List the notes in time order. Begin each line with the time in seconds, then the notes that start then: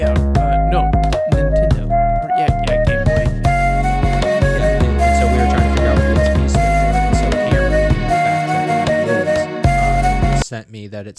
Already playing: C#2 D#5
0.07 cajon slap
0.16 C#2, cajon bass
0.35 G#1 F5, cajon bass
0.55 cajon slap
0.74 F#5
0.93 G#1 F5, cajon slap
1.04 cajon slap
1.13 D#5, cajon slap
1.32 G#1 C#5, cajon bass
1.51 D#5, cajon slap
1.58 cajon slap
1.64 cajon slap
1.71 D#1, cajon bass
1.77 cajon slap
1.84 cajon slap
1.90 F5, cajon slap
2.09 cajon slap
2.16 cajon slap
2.22 cajon slap
2.29 F#5
2.48 D#1 F5, cajon bass
2.67 D#5, cajon slap
2.87 C#1 C#5, cajon bass
3.06 D#1 D#5, cajon bass
3.16 D#1, cajon bass, cajon slap
3.26 D#1, cajon bass
3.45 F#1 C#3 F#3 G#3 F#4 F5, cajon bass
3.84 F#5
4.03 F#1 F5
4.13 cajon slap
4.22 D#5, cajon slap
4.41 F#1 C#5, cajon bass
4.61 G#1 D#5
4.71 F#1
4.80 C#2, cajon bass
5.00 D#3 C#4 F4 F5
5.39 F#5
5.58 C#2 F5, cajon bass
5.77 D#5, cajon slap
5.96 C#2 C#5, cajon bass
6.16 C#2 D#5, cajon bass
6.26 cajon slap
6.35 C#2, cajon bass
6.55 G#1 D#3 G#3 B3 F#4 F5, cajon bass
6.93 F#5
7.13 G#1 F5
7.23 cajon slap
7.32 D#5, cajon slap
7.51 G#1 C#5, cajon bass
7.71 D#5
7.90 D#1, cajon bass
8.09 F#3 A#3 F5
8.48 F#5
8.68 F5
8.87 D#5, cajon slap
9.06 C#5
9.26 D#5
9.36 cajon slap
9.64 F#1 C#3 F#3 G#3 F#4 F5, cajon bass
10.03 F#5
10.22 F#1 F5, cajon slap
10.33 cajon slap